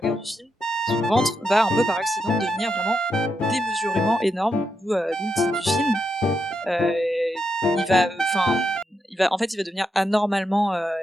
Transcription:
0.02 nylon-string guitar A#2 D3 A3 D4 F4
0.61 bandoneon A#5
0.87 nylon-string guitar A#2 D3 A3 D4 F4
1.03 bandoneon A5
1.15 nylon-string guitar A#2 D3 G3 D4 G4, bandoneon C6
1.45 bandoneon A#5
1.70 nylon-string guitar A#2 D3 G3 D4 G4
2.02 bandoneon A5
2.20 bandoneon A#5
2.27 nylon-string guitar A2 E3 A3 C#4 E4, bandoneon A5
2.40 bandoneon G5
2.47 bandoneon A5
2.59 bandoneon F5
3.12 nylon-string guitar A2 E3 A3 C#4 E4, bandoneon G5
3.39 nylon-string guitar A2 E3 A3 C#4 E4, bandoneon A5
3.95 nylon-string guitar A2 E3 A3 C#4 E4
4.51 nylon-string guitar D3 A3 D4 F4
5.12 bandoneon G5
5.36 nylon-string guitar D3 A3 D4 F4
5.53 bandoneon F5
5.65 nylon-string guitar G2 D3 G3 A#3 D4 G4, bandoneon A5
5.94 bandoneon G5
6.22 nylon-string guitar G2 D3 G3 A#3 D4 G4
6.51 bandoneon F5
6.79 nylon-string guitar D#3 G3 D#4 F4
7.36 bandoneon A#5
7.62 nylon-string guitar D#3 G3 D#4 F4
7.77 bandoneon G5
7.89 nylon-string guitar F2 C3 D#3 A3 C4 F4, bandoneon A5
8.19 bandoneon G5
8.46 nylon-string guitar F2 C3 D#3 A3 C4 F4
8.76 bandoneon F5

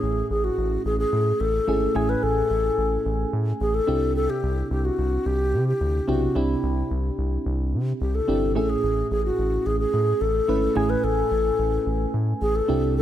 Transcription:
Already playing: fm electric piano A2 A3 C#4 E4 G#4, alto flute G#4
0.03 analog synth bass A1
0.30 analog synth bass A1, alto flute G#4
0.44 alto flute F#4
0.58 analog synth bass A1
0.85 analog synth bass A1, alto flute G#4
0.99 alto flute G#4
1.12 analog synth bass A2
1.40 analog synth bass A1, alto flute A4
1.67 analog synth bass G#1, fm electric piano A3 C#4 E4 G#4
1.95 analog synth bass A1, fm electric piano A2 A3 C#4 E4 G#5, alto flute G#4
2.09 alto flute B4
2.23 analog synth bass A1, alto flute A4
2.50 analog synth bass A1
2.78 analog synth bass A1
3.05 analog synth bass A1
3.33 analog synth bass A2
3.60 analog synth bass A1, alto flute G#4
3.75 alto flute A4
3.87 analog synth bass C2, fm electric piano C3 C4 D4 E4 G4
4.16 alto flute A4
4.30 alto flute G4
4.43 analog synth bass C2
4.70 analog synth bass C2, alto flute G4
4.85 alto flute F#4
4.98 analog synth bass C2
5.26 analog synth bass C2, alto flute G4
5.53 analog synth bass C3
5.68 alto flute G4
5.81 analog synth bass D2
6.08 analog synth bass B1, fm electric piano C3 C4 D4 E4 G4, alto flute F#4
6.35 analog synth bass C2, fm electric piano C4 D4 E4 G4, alto flute E4
6.63 analog synth bass C2
6.91 analog synth bass C2
7.18 analog synth bass C2
7.46 analog synth bass C2
7.73 analog synth bass C3
8.01 analog synth bass C2, alto flute G4
8.15 alto flute A4
8.28 analog synth bass G1, fm electric piano C4 D4 E4 G4
8.55 analog synth bass A1, fm electric piano A2 A3 C#4 E4 G#4, alto flute A4
8.70 alto flute G#4
8.83 analog synth bass A1
9.11 analog synth bass A1, alto flute G#4
9.25 alto flute F#4
9.38 analog synth bass A1
9.66 analog synth bass A1, alto flute G#4
9.80 alto flute G#4
9.93 analog synth bass A2
10.21 analog synth bass A1, alto flute A4
10.48 analog synth bass G#1, fm electric piano A3 C#4 E4 B4
10.75 analog synth bass A1, fm electric piano A2 A3 C#4 E4 G#5, alto flute G#4
10.90 alto flute B4
11.03 analog synth bass A1, alto flute A4
11.31 analog synth bass A1
11.59 analog synth bass A1
11.86 analog synth bass A1
12.14 analog synth bass A2
12.41 analog synth bass A1, alto flute G#4
12.56 alto flute A4
12.68 analog synth bass C2, fm electric piano C3 C4 D4 E4 G4
12.97 alto flute A4

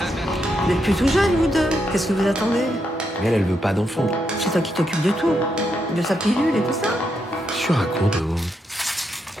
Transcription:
Already playing: nylon-string guitar F#3 B3
0.10 nylon-string guitar E2 F#4
0.26 nylon-string guitar F#3 A4, clap
0.43 nylon-string guitar G#4, clap
0.59 nylon-string guitar F#4, clap
0.75 nylon-string guitar E2 E4
0.92 clap
1.06 nylon-string guitar G#2, clap
1.23 nylon-string guitar A2, clap
1.39 nylon-string guitar B2 F#3 B3 F#4
1.56 nylon-string guitar F#3 A4, clap
1.71 nylon-string guitar G#4, clap
1.87 nylon-string guitar F#4
2.03 nylon-string guitar F#2 E4
2.20 nylon-string guitar D#4, clap
2.36 nylon-string guitar C#3 F#4, clap
2.52 nylon-string guitar D#3 E4, clap
2.57 nylon-string guitar D#4
2.67 nylon-string guitar E2 B3 E4
2.84 nylon-string guitar E3, clap
3.00 nylon-string guitar B3, clap
3.16 nylon-string guitar B3, clap
3.95 nylon-string guitar E2 B2 E3 G#3 B3 E4
4.12 nylon-string guitar E3 G#3 B3 E4, clap
4.28 nylon-string guitar E3 G#3 B3 E4, clap
4.44 nylon-string guitar E3 G#3 B3 E4, clap
4.61 muted nylon-string guitar stroke
4.77 clap
4.93 clap
5.09 nylon-string guitar E3 G#3 B3 E4
5.26 nylon-string guitar E2 B2 E3 G#3 B3 E4
5.40 nylon-string guitar E3 G#3 B3 E4, clap
5.56 nylon-string guitar E3 G#3 B3 E4, clap
5.72 nylon-string guitar E3 G#3 B3 E4, clap
5.88 muted nylon-string guitar stroke
6.05 clap
6.21 clap
6.36 nylon-string guitar E3 G#3 B3 E4, clap
6.52 nylon-string guitar B2 E3 B3 E4 F#4
6.68 nylon-string guitar B3 E4 F#4, clap
6.83 nylon-string guitar E3 B3 E4 F#4, clap
6.99 nylon-string guitar B3 E4 F#4, clap
7.15 muted nylon-string guitar stroke
7.31 nylon-string guitar B3 E4 F#4, clap
7.47 nylon-string guitar B3 E4 F#4, clap
7.64 clap
7.79 nylon-string guitar B2 E3 B3 E4 F#4
7.95 nylon-string guitar B3 E4 F#4, clap
8.11 nylon-string guitar E3 B3 E4 F#4, clap

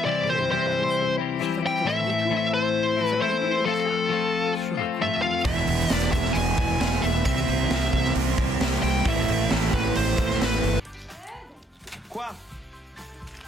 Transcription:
0.05 clean electric guitar C3 E3 G3 C4 E4, lead electric guitar D5
0.28 clean electric guitar G3 C4 E4, lead electric guitar C5
0.49 clean electric guitar C3 E3 G3 C4 E4, lead electric guitar C5
1.18 clean electric guitar G3 C4 E4
1.40 clean electric guitar E3 G3 C4 E4
1.62 clean electric guitar G3 C4 E4
1.67 lead electric guitar G5
1.84 clean electric guitar A2 E3 A3 C4 E4, lead electric guitar E5
2.07 clean electric guitar A3 C4 E4
2.29 clean electric guitar A2 E3 A3 C4 E4
2.54 lead electric guitar C5
2.97 clean electric guitar A3 C4 E4
3.03 lead electric guitar B4
3.20 clean electric guitar E3 A3 C4 E4, lead electric guitar C5
3.41 clean electric guitar A3 C4 E4
3.65 clean electric guitar F3 A3 C4 F4, lead electric guitar A4
3.87 clean electric guitar A3 C4 F4
4.09 clean electric guitar F3 A3 C4 F4
4.77 clean electric guitar A3 C4 F4
5.00 clean electric guitar F3 A3 C4 F4, lead electric guitar E5
5.22 clean electric guitar A3 C4 F4, lead electric guitar F5
5.45 fingered electric bass E1, overdriven electric guitar E2 B2, clean electric guitar E3 G#3 B3, lead electric guitar E5, kick, open hi-hat
5.49 clean electric guitar E4
5.67 fingered electric bass E1, clean electric guitar B3 E4, open hi-hat
5.71 clean electric guitar G#3
5.90 fingered electric bass E1, clean electric guitar E3 G#3 B3 E4, snare, open hi-hat
5.94 lead electric guitar D5
6.12 fingered electric bass E1, lead electric guitar E5, kick, open hi-hat
6.25 snare
6.33 fingered electric bass E1, lead electric guitar G#5, open hi-hat
6.57 fingered electric bass E1, clean electric guitar B3 E4, kick, open hi-hat
6.61 clean electric guitar G#3
6.80 fingered electric bass E1, clean electric guitar E3 G#3 B3 E4, lead electric guitar G#5, snare, open hi-hat
7.02 fingered electric bass E1, clean electric guitar B3 E4, lead electric guitar E5, open hi-hat
7.07 clean electric guitar G#3
7.25 fingered electric bass C2, clean electric guitar C3 E3 G3 C4, lead electric guitar E5, kick, open hi-hat
7.29 clean electric guitar E4
7.48 fingered electric bass C2, clean electric guitar G3 C4 E4, open hi-hat
7.70 fingered electric bass C2, clean electric guitar C3 E3 G3 C4, snare, open hi-hat
7.74 clean electric guitar E4
7.93 fingered electric bass C2, kick, open hi-hat
8.05 snare
8.15 fingered electric bass C2, open hi-hat
8.38 fingered electric bass C2, clean electric guitar G3 C4 E4, kick, open hi-hat
8.60 fingered electric bass C2, clean electric guitar E3 G3 C4 E4, snare, open hi-hat
8.82 fingered electric bass C2, clean electric guitar G3 C4 E4, lead electric guitar G5, open hi-hat
9.05 fingered electric bass A1, clean electric guitar A2 E3 A3 C4 E4, lead electric guitar E5, kick, open hi-hat
9.28 fingered electric bass A1, clean electric guitar A3 C4 E4, open hi-hat
9.49 fingered electric bass A1, clean electric guitar A2 E3 A3 C4 E4, snare, open hi-hat
9.73 fingered electric bass A1, lead electric guitar B4, kick, open hi-hat
9.95 fingered electric bass A1, lead electric guitar C5, open hi-hat
10.17 fingered electric bass A1, clean electric guitar A3 C4 E4, kick, open hi-hat
10.30 snare
10.39 fingered electric bass A1, clean electric guitar E3 A3 C4 E4, snare, open hi-hat
10.45 lead electric guitar B4
10.62 fingered electric bass G1, clean electric guitar A3 C4 E4, open hi-hat

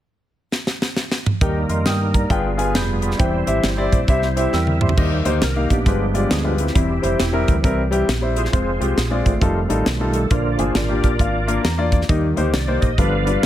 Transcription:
0.52 snare
0.67 snare
0.82 snare
0.96 snare
1.11 snare
1.26 mid tom
1.41 fingered electric bass D#2, grand piano D#3 D#4 G4 A#4 G5, tonewheel organ G3 A#3 D#4 A#4, kick, closed hi-hat
1.69 fingered electric bass F2, grand piano D#5 C6, closed hi-hat
1.86 fingered electric bass G2, grand piano G5 D#6, snare, closed hi-hat
2.14 grand piano D5 A#5, kick, closed hi-hat
2.30 fingered electric bass G1, grand piano G2 F4 G#4 B4 G5, tonewheel organ G3 B3 F4 G#4, kick, closed hi-hat
2.58 grand piano F4 G#4 B4 G#5, closed hi-hat
2.75 fingered electric bass F1, grand piano B5 G6, snare, closed hi-hat
3.02 grand piano D5 B5, closed hi-hat
3.11 snare
3.18 fingered electric bass E1, grand piano E3 E4 G4 C5 G5, tonewheel organ G3 C4 E4 B4, kick, closed hi-hat
3.24 tonewheel organ C5
3.47 fingered electric bass G#1, grand piano E4 G4 C5 E5, closed hi-hat
3.64 fingered electric bass G1, snare, closed hi-hat
3.77 grand piano E4 G4 C5 D5
3.92 fingered electric bass A#1, kick, closed hi-hat
4.08 fingered electric bass C2, grand piano E4 G4 C5 E5, kick, closed hi-hat
4.22 snare
4.36 grand piano E4 G4 C5 E5, closed hi-hat
4.53 fingered electric bass E2, tonewheel organ A#4 E5, grand piano G5 E6, snare
4.67 high tom
4.81 tonewheel organ G4 C5, grand piano E5 C6, mid tom
4.89 floor tom
4.97 fingered electric bass D#2, tonewheel organ D#3 G3 A#3, grand piano D#3 A#3 D#4 G4 D#5, kick, crash
5.25 fingered electric bass D2, grand piano A#3 D#4 G4 C5, closed hi-hat
5.42 fingered electric bass C2, tonewheel organ A#4, snare, closed hi-hat
5.56 grand piano A#3 D#4 G4 F5
5.70 fingered electric bass A#1, tonewheel organ B3 D4 G4, kick, closed hi-hat
5.86 fingered electric bass G1, grand piano G2 G#3 F4 G4 B4, tonewheel organ F3 G#3 B3, kick, closed hi-hat
6.14 grand piano G#3 F4 G4 D5, closed hi-hat
6.31 fingered electric bass D2, tonewheel organ G#4, snare, closed hi-hat
6.44 grand piano G#3 F4 G4 B4
6.58 tonewheel organ C4 E4 G4, closed hi-hat
6.67 snare
6.75 fingered electric bass E1, grand piano E3 G3 C4 E4 C5, kick, closed hi-hat
7.02 fingered electric bass F1, grand piano G3 C4 E4 C5, closed hi-hat
7.20 fingered electric bass E1, snare, closed hi-hat
7.33 grand piano G3 C4 E4 A#4
7.48 fingered electric bass D2, tonewheel organ E3 G3 C4, kick, closed hi-hat
7.63 fingered electric bass C2, grand piano G3 C4 E4 A#4, kick, closed hi-hat
7.91 grand piano G3 C4 E4 G4, closed hi-hat
8.08 fingered electric bass A#1, snare, closed hi-hat
8.21 grand piano G3 C4 E4 C5
8.36 tonewheel organ F4 G#4 C5, closed hi-hat
8.45 snare
8.52 fingered electric bass F1, tonewheel organ F3 G#3 C4, grand piano G#3 C4 F4 C5, kick, closed hi-hat
8.80 fingered electric bass C2, grand piano G#3 C4 F4 G4, closed hi-hat
8.97 fingered electric bass A#1, snare, closed hi-hat
9.10 grand piano G#3 C4 F4 D5
9.26 fingered electric bass G#1, tonewheel organ A3 C4 F4, kick, closed hi-hat
9.41 fingered electric bass F1, tonewheel organ D#3 G3 A3, grand piano G3 D#4 F4 A4, kick, closed hi-hat
9.69 fingered electric bass A1, grand piano G3 D#4 F4 A4, closed hi-hat
9.86 fingered electric bass B1, snare, closed hi-hat
10.00 grand piano G3 D#4 F4 A4
10.13 tonewheel organ A4, closed hi-hat
10.31 fingered electric bass A#1, grand piano A#2 A#3 D4 F4 D5, tonewheel organ D3 F3 A#3 D4 F4 A#4, kick, closed hi-hat
10.52 tonewheel organ D5
10.58 fingered electric bass G1, grand piano A#3 D4 F4 G#4, tonewheel organ C5, closed hi-hat
10.75 fingered electric bass G#1, tonewheel organ F4 A#4 D5, snare, closed hi-hat
10.88 grand piano A#3 D4 F4 G4
11.03 fingered electric bass A#1, kick, closed hi-hat
11.19 fingered electric bass G#1, grand piano A#3 D4 F4 F5, kick, closed hi-hat
11.47 grand piano A#3 D4 F4 A#4, closed hi-hat
11.64 fingered electric bass E2, grand piano A#5, snare, closed hi-hat
11.78 grand piano A#3 D4 F4 D5
11.92 kick, closed hi-hat
12.02 snare
12.09 fingered electric bass D#2, grand piano D#3 A#3 D#4 G4 D#5, tonewheel organ D#3 G3 A#3, kick, closed hi-hat
12.36 fingered electric bass D2, grand piano A#3 D#4 G4 C5, closed hi-hat
12.54 fingered electric bass C2, tonewheel organ D5, snare, closed hi-hat
12.67 grand piano A#3 D#4 G4 C5
12.81 fingered electric bass A#1, tonewheel organ D#5, kick, closed hi-hat
12.98 fingered electric bass G1, grand piano G2 G3 D4 F4 B4, tonewheel organ D3 F3 B3 B4 D5 F5, kick, closed hi-hat
13.26 grand piano G3 D4 F4 B4, closed hi-hat

